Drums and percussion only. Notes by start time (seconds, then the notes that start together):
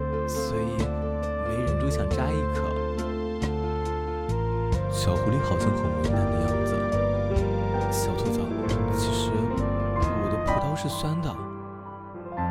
0.34 closed hi-hat
0.79 cross-stick, closed hi-hat
1.23 closed hi-hat
1.67 closed hi-hat
2.11 kick, closed hi-hat
2.55 closed hi-hat
2.98 closed hi-hat
3.42 cross-stick, closed hi-hat
3.85 closed hi-hat
4.29 closed hi-hat
4.72 kick, closed hi-hat
5.16 closed hi-hat
5.60 closed hi-hat
6.04 cross-stick, closed hi-hat
6.48 closed hi-hat
6.92 closed hi-hat
7.36 kick, closed hi-hat
7.81 closed hi-hat
8.25 closed hi-hat
8.69 cross-stick, closed hi-hat
9.13 closed hi-hat
9.57 closed hi-hat
10.02 kick, closed hi-hat
10.47 closed hi-hat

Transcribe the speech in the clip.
所以没忍住想摘一颗。小狐狸好像很为难的样子。小兔子，其实我的葡萄是酸的。